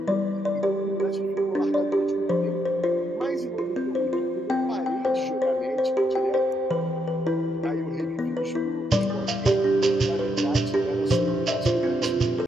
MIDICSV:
0, 0, Header, 1, 4, 480
1, 0, Start_track
1, 0, Tempo, 367647
1, 90, Time_signature, 12, 3, 24, 8
1, 16266, End_track
2, 0, Start_track
2, 0, Title_t, "Kalimba"
2, 0, Program_c, 0, 108
2, 99, Note_on_c, 0, 55, 73
2, 103, Note_on_c, 0, 74, 58
2, 576, Note_off_c, 0, 74, 0
2, 577, Note_off_c, 0, 55, 0
2, 592, Note_on_c, 0, 74, 59
2, 812, Note_off_c, 0, 74, 0
2, 823, Note_on_c, 0, 67, 64
2, 828, Note_on_c, 0, 74, 54
2, 1289, Note_off_c, 0, 67, 0
2, 1305, Note_on_c, 0, 67, 62
2, 1545, Note_off_c, 0, 74, 0
2, 1775, Note_off_c, 0, 67, 0
2, 1791, Note_on_c, 0, 67, 59
2, 2026, Note_on_c, 0, 62, 76
2, 2273, Note_on_c, 0, 74, 62
2, 2494, Note_off_c, 0, 67, 0
2, 2505, Note_off_c, 0, 62, 0
2, 2510, Note_on_c, 0, 67, 70
2, 2988, Note_off_c, 0, 67, 0
2, 2990, Note_off_c, 0, 74, 0
2, 2994, Note_on_c, 0, 72, 61
2, 2998, Note_on_c, 0, 53, 72
2, 3451, Note_off_c, 0, 72, 0
2, 3466, Note_on_c, 0, 72, 54
2, 3474, Note_off_c, 0, 53, 0
2, 3686, Note_off_c, 0, 72, 0
2, 3702, Note_on_c, 0, 72, 59
2, 3704, Note_on_c, 0, 65, 68
2, 4177, Note_off_c, 0, 65, 0
2, 4193, Note_on_c, 0, 65, 63
2, 4428, Note_off_c, 0, 72, 0
2, 4663, Note_off_c, 0, 65, 0
2, 4679, Note_on_c, 0, 65, 64
2, 4913, Note_on_c, 0, 60, 68
2, 5159, Note_on_c, 0, 72, 56
2, 5375, Note_off_c, 0, 65, 0
2, 5391, Note_on_c, 0, 65, 69
2, 5394, Note_off_c, 0, 60, 0
2, 5873, Note_on_c, 0, 79, 65
2, 5874, Note_off_c, 0, 65, 0
2, 5875, Note_on_c, 0, 60, 80
2, 5879, Note_off_c, 0, 72, 0
2, 6332, Note_off_c, 0, 79, 0
2, 6348, Note_on_c, 0, 79, 60
2, 6357, Note_off_c, 0, 60, 0
2, 6574, Note_off_c, 0, 79, 0
2, 6590, Note_on_c, 0, 72, 68
2, 6590, Note_on_c, 0, 79, 55
2, 7057, Note_off_c, 0, 72, 0
2, 7073, Note_on_c, 0, 72, 69
2, 7316, Note_off_c, 0, 79, 0
2, 7536, Note_off_c, 0, 72, 0
2, 7552, Note_on_c, 0, 72, 61
2, 7794, Note_on_c, 0, 67, 72
2, 8034, Note_on_c, 0, 79, 60
2, 8261, Note_off_c, 0, 72, 0
2, 8276, Note_on_c, 0, 72, 73
2, 8278, Note_off_c, 0, 67, 0
2, 8755, Note_on_c, 0, 52, 77
2, 8757, Note_on_c, 0, 71, 62
2, 8759, Note_off_c, 0, 79, 0
2, 8760, Note_off_c, 0, 72, 0
2, 9223, Note_off_c, 0, 71, 0
2, 9238, Note_on_c, 0, 71, 54
2, 9239, Note_off_c, 0, 52, 0
2, 9472, Note_off_c, 0, 71, 0
2, 9487, Note_on_c, 0, 64, 71
2, 9487, Note_on_c, 0, 71, 59
2, 9952, Note_off_c, 0, 64, 0
2, 9968, Note_on_c, 0, 64, 65
2, 10205, Note_off_c, 0, 71, 0
2, 10427, Note_off_c, 0, 64, 0
2, 10443, Note_on_c, 0, 64, 54
2, 10689, Note_on_c, 0, 59, 72
2, 10924, Note_on_c, 0, 71, 66
2, 11152, Note_off_c, 0, 64, 0
2, 11165, Note_off_c, 0, 59, 0
2, 11167, Note_on_c, 0, 64, 66
2, 11641, Note_off_c, 0, 71, 0
2, 11643, Note_off_c, 0, 64, 0
2, 11646, Note_on_c, 0, 74, 66
2, 11649, Note_on_c, 0, 55, 84
2, 12118, Note_on_c, 0, 77, 66
2, 12123, Note_off_c, 0, 55, 0
2, 12337, Note_off_c, 0, 74, 0
2, 12351, Note_on_c, 0, 67, 73
2, 12353, Note_on_c, 0, 74, 57
2, 12812, Note_off_c, 0, 67, 0
2, 12828, Note_on_c, 0, 67, 70
2, 12835, Note_off_c, 0, 77, 0
2, 13072, Note_off_c, 0, 74, 0
2, 13307, Note_on_c, 0, 71, 57
2, 13309, Note_off_c, 0, 67, 0
2, 13548, Note_on_c, 0, 62, 71
2, 14020, Note_on_c, 0, 67, 75
2, 14026, Note_off_c, 0, 71, 0
2, 14027, Note_off_c, 0, 62, 0
2, 14501, Note_off_c, 0, 67, 0
2, 14504, Note_on_c, 0, 53, 76
2, 14510, Note_on_c, 0, 72, 72
2, 14982, Note_off_c, 0, 53, 0
2, 14986, Note_on_c, 0, 76, 63
2, 15211, Note_off_c, 0, 72, 0
2, 15226, Note_on_c, 0, 72, 63
2, 15227, Note_on_c, 0, 65, 69
2, 15691, Note_off_c, 0, 65, 0
2, 15699, Note_off_c, 0, 76, 0
2, 15707, Note_on_c, 0, 65, 76
2, 15938, Note_off_c, 0, 72, 0
2, 16178, Note_off_c, 0, 65, 0
2, 16188, Note_on_c, 0, 69, 68
2, 16266, Note_off_c, 0, 69, 0
2, 16266, End_track
3, 0, Start_track
3, 0, Title_t, "Kalimba"
3, 0, Program_c, 1, 108
3, 11880, Note_on_c, 1, 55, 83
3, 12121, Note_on_c, 1, 76, 55
3, 12350, Note_on_c, 1, 67, 60
3, 12358, Note_off_c, 1, 55, 0
3, 12572, Note_off_c, 1, 67, 0
3, 12588, Note_on_c, 1, 67, 59
3, 12589, Note_on_c, 1, 62, 69
3, 12831, Note_on_c, 1, 72, 68
3, 12837, Note_off_c, 1, 76, 0
3, 13071, Note_off_c, 1, 62, 0
3, 13307, Note_on_c, 1, 71, 73
3, 13309, Note_off_c, 1, 67, 0
3, 13550, Note_off_c, 1, 72, 0
3, 13777, Note_on_c, 1, 76, 71
3, 13788, Note_off_c, 1, 71, 0
3, 14020, Note_on_c, 1, 62, 77
3, 14484, Note_off_c, 1, 76, 0
3, 14499, Note_on_c, 1, 76, 59
3, 14501, Note_off_c, 1, 62, 0
3, 14728, Note_on_c, 1, 53, 74
3, 14976, Note_on_c, 1, 74, 57
3, 14979, Note_off_c, 1, 76, 0
3, 15213, Note_off_c, 1, 53, 0
3, 15220, Note_on_c, 1, 65, 59
3, 15431, Note_off_c, 1, 65, 0
3, 15445, Note_on_c, 1, 60, 67
3, 15447, Note_on_c, 1, 65, 66
3, 15690, Note_on_c, 1, 71, 70
3, 15694, Note_off_c, 1, 74, 0
3, 15928, Note_off_c, 1, 60, 0
3, 16167, Note_off_c, 1, 65, 0
3, 16169, Note_on_c, 1, 69, 72
3, 16266, Note_off_c, 1, 69, 0
3, 16266, Note_off_c, 1, 71, 0
3, 16266, End_track
4, 0, Start_track
4, 0, Title_t, "Shekere"
4, 11641, Note_on_c, 9, 82, 81
4, 11772, Note_off_c, 9, 82, 0
4, 12114, Note_on_c, 9, 82, 50
4, 12245, Note_off_c, 9, 82, 0
4, 12347, Note_on_c, 9, 82, 83
4, 12477, Note_off_c, 9, 82, 0
4, 12832, Note_on_c, 9, 82, 55
4, 12962, Note_off_c, 9, 82, 0
4, 13063, Note_on_c, 9, 82, 69
4, 13193, Note_off_c, 9, 82, 0
4, 13546, Note_on_c, 9, 82, 51
4, 13676, Note_off_c, 9, 82, 0
4, 13772, Note_on_c, 9, 82, 78
4, 13903, Note_off_c, 9, 82, 0
4, 14498, Note_on_c, 9, 82, 76
4, 14628, Note_off_c, 9, 82, 0
4, 14973, Note_on_c, 9, 82, 52
4, 15104, Note_off_c, 9, 82, 0
4, 15217, Note_on_c, 9, 82, 65
4, 15347, Note_off_c, 9, 82, 0
4, 15700, Note_on_c, 9, 82, 58
4, 15831, Note_off_c, 9, 82, 0
4, 15935, Note_on_c, 9, 82, 69
4, 16065, Note_off_c, 9, 82, 0
4, 16266, End_track
0, 0, End_of_file